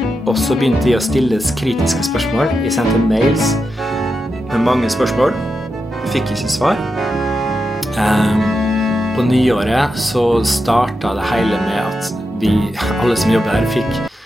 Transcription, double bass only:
0.01 A1
0.37 D2
0.73 D2
1.08 D2
1.44 D2
1.79 E2
2.14 B1
2.50 E2
2.85 A1
3.21 A1
3.38 A1
3.92 F#1
4.28 C#2
4.63 F#1
4.99 A1
5.35 E1
5.70 A1
6.06 G#1
6.41 D#2
6.76 G#1
7.12 C#2
7.47 G#1
7.82 C#2
8.19 F#1
8.54 C#2
8.90 F#1
9.25 G#1
9.61 D#2
9.96 G#1
10.32 C#2
10.68 G#1
11.03 C#2
12.46 F#1
12.81 C#2
13.17 F#1
13.53 A1
13.88 E1

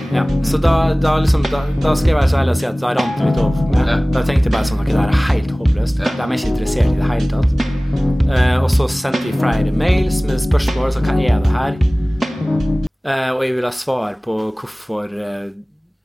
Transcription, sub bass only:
0.28 E1
0.66 F#1
1.82 E1
2.22 E2
3.36 E1
3.74 F#1
4.37 A1
5.66 A1
6.43 E1
6.81 F#1
7.97 E1
8.37 E2
9.51 E1
9.89 F#1
10.52 A1
11.82 A1
12.59 E1

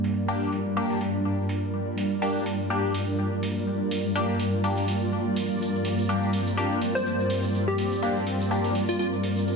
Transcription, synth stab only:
0.28 A#3 D4 G4
0.77 A#3 D4 G4
2.22 A#3 D4 G4
2.70 A#3 D4 G4
4.16 A#3 D4 G4
4.64 A#3 D4 G4
6.09 A#3 D4 G4
6.57 A#3 D4 G4
8.03 A#3 D4 G4
8.51 A#3 D4 G4

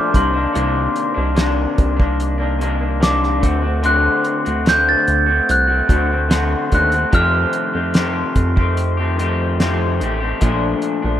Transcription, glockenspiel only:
Already playing: D6
0.16 C6
3.03 D6
3.86 F#6
4.69 G6
4.89 A6
5.51 F#6
6.75 F#6
7.15 F6

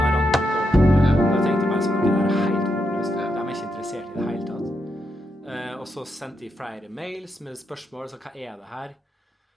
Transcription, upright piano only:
Already playing: F#3 A3 C4 D4 A4
0.74 F#3 A3 C4 D4 F#4
1.16 F3 G3 A#3 D4 G4
2.02 F3 G3 A#3 D4 G4
4.15 F3 G3 A#3 D4 G4
4.59 D#3 G3 A#3 C4 G4
5.45 D#3 G3 A#3 C4 D4
6.31 D#3 F3 A3 C4 F4
7.58 D#3 F3 A3 C4 F4

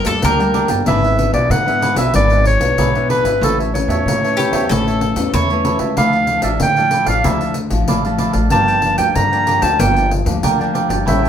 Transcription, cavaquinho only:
0.24 D4 A#4 D5 G5
0.40 A#4 D5 G5
0.54 D4 A#4 D5 G5
0.69 A#4 D5 G5
0.87 D4 G#4 B4 E5
1.04 G#4 B4 E5
1.18 muted cavaquinho stroke
1.34 G#4 B4 E5
1.67 G#4 B4 E5
1.81 D4 G#4 B4 E5
1.97 G#4 B4 E5
2.15 D4 G#4 B4 E5
2.31 G#4 B4 E5
2.45 muted cavaquinho stroke
2.78 D4 G#4 B4 E5
2.95 G#4 B4 E5
3.09 D4 G#4 B4 E5
3.24 G#4 B4 E5
3.42 E4 A4 C#5 E5
3.59 A4 C#5 E5
3.74 muted cavaquinho stroke
3.89 A4 C#5 E5
4.23 A4 C#5 E5
4.38 E4 A4 C#5 E5
4.53 A4 C#5 E5
4.71 E4 A4 C#5 E5
4.87 A4 C#5 E5
5.01 muted cavaquinho stroke
5.33 E4 A4 C#5 E5
5.50 A4 C#5 E5
5.65 E4 A4 C#5 E5
5.79 A4 C#5 E5
5.97 E4 A4 D5 F5
6.14 A4 D5 F5
6.28 muted cavaquinho stroke
6.43 A4 D5 F5
6.77 A4 D5 F5
6.91 E4 A4 D5 F5
7.06 A4 D5 F5
7.24 E4 A4 D5 F5
7.41 A4 D5 F5
7.55 muted cavaquinho stroke
7.88 E4 A4 D5 F5
8.05 A4 D5 F5
8.18 E4 A4 D5 F5
8.33 A4 D5 F5
8.52 F4 A#4 D5 G5
8.67 A#4 D5 G5
8.98 A#4 D5 G5
9.32 A#4 D5 G5
9.47 F4 A#4 D5 G5
9.62 A#4 D5 G5
9.80 F4 A#4 D5 G5
9.97 A#4 D5 G5
10.12 muted cavaquinho stroke
10.43 F4 A#4 D5 G5
10.60 A#4 D5 G5
10.74 F4 A#4 D5 G5
10.89 A#4 D5 G5
11.06 E4 A4 C#5 G5
11.22 A4 C#5 G5

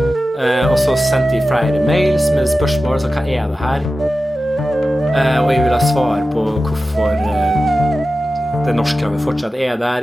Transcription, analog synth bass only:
Already playing: C2
0.61 C2
1.62 D2
1.87 D2
2.60 D2
3.60 D2
3.84 D2
4.59 D3
5.58 D2
5.82 D3
6.56 D2
7.55 D2
7.80 D2
8.53 D3

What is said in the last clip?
Eh, og så sendte jeg flere mails med spørsmål. Så hva er det her? Uh, og jeg ville ha svar på hvorfor uh, det norskkravet fortsatt er der.